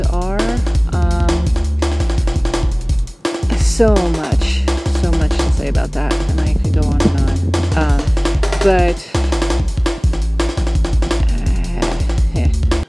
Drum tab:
HH |oxo-o-o-o-o-o-o-|o-o-o-o-o-o-o-ox|oxo-o-o-o-o-o-o-|o-o-o-o-o-o-o-ox|
SD |----oo-o------o-|-o--oooo-o-oo---|----oo-o----oooo|-o--oooo-o-oo---|
BD |o-------o--o-o--|o-------o-o--o--|o-------o--o----|o-------o-o--o--|

HH |oxo-o-o-o-o-o-o-|o-o-o-o-o-o-o-oo|oxo-o-o-ooo-o-o-|o-o-o-o-o-o-o-ox|
SD |----oo-o------o-|-o--oooo-o-oo-oo|o--o--ooooo---o-|-o--oooo-o-oo---|
BD |o-------o--o-o--|o-------o-o--o--|--o--------o-o--|o-------o-o--o--|

HH |oxo-o-o-o-o-o-o-|
SD |----oo-o------o-|
BD |o-------o--o-o--|